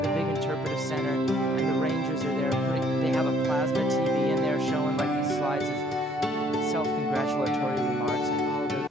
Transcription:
Already playing: G3 D4 G4 A4
0.04 C3
0.35 E4
0.66 C5
0.97 E4
1.28 G3
1.59 C5
1.89 E4
2.20 C4
2.52 C3
2.82 E4
3.13 C5
3.44 E4
3.75 G3
4.06 C5
4.37 E4
4.68 C4
4.99 D3
5.30 F#4
5.60 A4
5.91 F#4
6.22 A3
6.53 A4
6.84 F#4
7.15 D4
7.46 D3
7.77 F#4
8.08 A4
8.38 F#4
8.70 A3

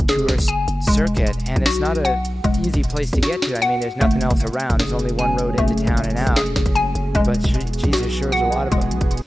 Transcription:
Already playing: A3 G#5
0.00 F#1
0.09 G#4, snare, closed hi-hat
0.19 E1, closed hi-hat
0.28 F#1, kick, snare, closed hi-hat
0.38 F#1, kick, closed hi-hat
0.48 G#5, closed hi-hat
0.68 F#1, closed hi-hat
0.87 E1 G#3, kick, closed hi-hat
0.97 closed hi-hat
1.07 closed hi-hat
1.17 E1, kick, closed hi-hat
1.27 closed hi-hat
1.33 closed hi-hat
1.40 closed hi-hat
1.46 closed hi-hat
1.56 B1, kick, closed hi-hat
1.66 F#4, snare, closed hi-hat
1.76 closed hi-hat
1.85 closed hi-hat
1.95 closed hi-hat
2.05 F#5, closed hi-hat
2.25 closed hi-hat
2.44 E1 G#3, kick, closed hi-hat
2.54 closed hi-hat
2.64 B1, closed hi-hat
2.74 E1, kick, closed hi-hat
2.83 closed hi-hat
2.90 closed hi-hat
2.97 closed hi-hat
3.03 open hi-hat
3.13 E2, kick, closed hi-hat
3.23 F#4, snare, closed hi-hat
3.32 closed hi-hat
3.42 snare, closed hi-hat
3.49 closed hi-hat
3.55 closed hi-hat
3.62 F#5, closed hi-hat
3.82 closed hi-hat
4.01 F#1 F#3 A3 C#4 G#4, kick, closed hi-hat
4.11 closed hi-hat
4.21 closed hi-hat
4.30 F#1, kick, closed hi-hat
4.40 closed hi-hat
4.47 closed hi-hat
4.53 closed hi-hat
4.60 closed hi-hat
4.70 F#1, kick, closed hi-hat
4.79 G#4, snare, closed hi-hat
4.89 closed hi-hat
4.99 closed hi-hat
5.09 closed hi-hat
5.19 G#5, closed hi-hat
5.38 closed hi-hat
5.58 F#1 A3, kick, closed hi-hat
5.68 closed hi-hat
5.78 closed hi-hat
5.87 F#1, kick, closed hi-hat
5.97 closed hi-hat
6.04 closed hi-hat
6.10 closed hi-hat
6.17 open hi-hat
6.27 F#1, kick, closed hi-hat
6.36 G#4, snare, closed hi-hat
6.46 E1, closed hi-hat
6.56 F#1, kick, snare, closed hi-hat
6.66 F#1, kick, closed hi-hat
6.75 G#5, closed hi-hat
6.95 F#1, closed hi-hat
7.15 E1 E3 G#3 B3 F#4 G#4, kick, closed hi-hat
7.25 closed hi-hat
7.34 closed hi-hat
7.44 E1, kick, closed hi-hat
7.54 closed hi-hat
7.61 closed hi-hat
7.67 closed hi-hat
7.73 closed hi-hat
7.84 B1, kick, closed hi-hat
7.93 F#4, snare, closed hi-hat
8.03 closed hi-hat
8.13 closed hi-hat
8.23 closed hi-hat
8.32 F#5, closed hi-hat
8.52 closed hi-hat
8.72 E1 G#3, kick, closed hi-hat
8.81 closed hi-hat
8.91 B1, closed hi-hat
9.01 E1, kick, closed hi-hat
9.11 closed hi-hat
9.17 closed hi-hat

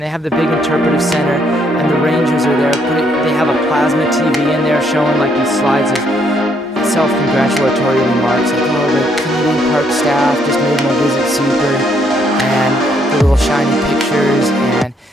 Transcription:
0.32 F3 A#3 D#4 F4 G4 D5
0.52 A#3 D#4 F4 G4 D5
0.83 A#3 D#4 F4 G4 F5
1.12 finger snap
1.23 A#3 D#4 F4 G4 D#5
1.53 A#3 D#4 F4 G4 C5
1.84 A#3 D#4 F4 G4 F5
1.93 B3 D#4 F#4 A#4 D#5
2.13 B3 D#4 F#4 A#4 D#5
2.44 B3 D#4 F#4 A#4 G#5
2.73 finger snap
2.84 B3 D#4 F#4 A#4 F#5
3.14 B3 D#4 F#4 A#4 C#5
3.45 B3 D#4 F#4 A#4 G#5
3.54 A#3 C4 D#4 F4 A#4 C5 D5
3.74 C4 D#4 F4 A#4 D5
4.05 C4 D#4 F4 A#4 F5
4.34 finger snap
4.45 C4 D#4 F4 A#4 D#5
4.75 C4 D#4 F4 A#4 C5
5.06 C4 D#4 F4 A#4 F5
5.15 G#3 C4 D#4 F4 G#4 D#5
5.35 C4 D#4 F4 G#4 D#5
5.66 C4 D#4 F4 G#4 G5
5.95 finger snap
6.06 C4 D#4 F4 G#4 F5
6.36 C4 D#4 F4 G#4 F5
6.76 G3 A#3 D#4 F4 G4 D5
6.96 A#3 D#4 F4 G4 D5
7.27 A#3 D#4 F4 G4 F5
7.57 finger snap
7.67 A#3 D#4 F4 G4 D#5
7.97 A#3 D#4 F4 G4 C5
8.28 A#3 D#4 F4 G4 F5
8.37 B3 D#4 F#4 A#4 D#5
8.57 B3 D#4 F#4 A#4 D#5
8.88 B3 D#4 F#4 A#4 G#5
9.18 finger snap
9.29 B3 D#4 F#4 A#4 F#5
9.58 B3 D#4 F#4 A#4 C#5
9.89 B3 D#4 F#4 A#4 G#5
9.98 A#3 C4 D#4 F4 A#4 C5 D5
10.18 C4 D#4 F4 A#4 D5
10.49 C4 D#4 F4 A#4 F5
10.79 finger snap
10.90 C4 D#4 F4 A#4 D#5
11.19 C4 D#4 F4 A#4 C5
11.50 C4 D#4 F4 A#4 F5
11.59 G#3 C4 D#4 F4 G#4 D#5, noise sweep
11.79 C4 D#4 F4 G#4 D#5
12.10 C4 D#4 F4 G#4 G5
12.40 finger snap
12.51 C4 D#4 F4 G#4 F5
12.80 C4 D#4 F4 G#4 D5
13.11 C4 D#4 F4 G#4 G5
13.20 G3 A#3 D#4 F4 G4 D5, kick
13.40 A#3 D#4 F4 G4 D5
13.71 A#3 D#4 F4 G4 F5
14.01 finger snap
14.12 A#3 D#4 F4 G4 D#5
14.41 A#3 D#4 F4 G4 C5
14.72 A#3 D#4 F4 G4 F5
14.81 B3 D#4 F#4 A#4 D#5, kick

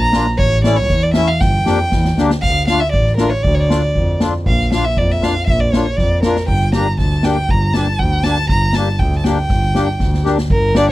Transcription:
Already playing: A#1
0.00 A#5
0.13 A#3 D4 F4, snare
0.26 snare
0.37 A1 C#5, kick
0.64 A3 C#4 E4 D5, snare
0.76 C#5
0.90 E2, kick
1.03 D5
1.13 A3 C#4 E4 E5, snare
1.27 F5
1.40 G1 G5, kick, snare
1.66 F2 A#3 D4 G4, snare
1.92 E2, kick, snare
2.05 snare
2.17 D2 A#3 D4 G4, snare
2.30 snare
2.42 D2 F5, kick
2.55 snare
2.67 A3 D4 F4 F5, snare
2.80 E5
2.91 A1 D5, kick
3.06 snare
3.16 A3 D4 F4 A#4, snare
3.30 C#5
3.43 D2 D5, kick
3.54 C#5 D5
3.69 A3 D4 F4, snare
3.95 F2, kick
4.20 A3 D4 F4, snare
4.46 A#1 F5, kick
4.59 snare
4.72 A#3 D4 F4 F5, snare
4.84 E5
4.97 F2 D5, kick
5.10 E5, snare
5.21 A#3 D4 F4 F5, snare
5.46 A#1 E5, kick
5.60 D5
5.72 A#3 D4 F4 C#5, snare
5.97 F2 D5, kick, snare
6.22 A#3 D4 F4 A#4, snare
6.36 snare
6.48 G1 G5, kick
6.60 snare
6.72 A#3 D4 G4 A#5, snare
6.98 D2 A5, kick, snare
7.10 snare
7.23 A#3 D4 G4 G5, snare
7.49 G1 A#5, kick
7.74 A#3 D4 G4 A5, snare
7.99 D2 G5, kick
8.12 snare
8.23 A#3 D4 G4 A5, snare
8.49 G1 A#5, kick, snare
8.73 A#3 D4 A5, snare
8.78 G4
8.99 D2 G5, kick
9.12 snare
9.18 A5
9.24 A#3 D4 G4 G5, snare
9.49 G1, kick, snare
9.62 snare
9.75 A#3 D4 G4, snare
10.00 D2, kick, snare
10.14 snare
10.25 A#3 D4 G4, snare
10.38 snare
10.50 G1 A#4, kick
10.75 A#3 D4 G4 D5, snare

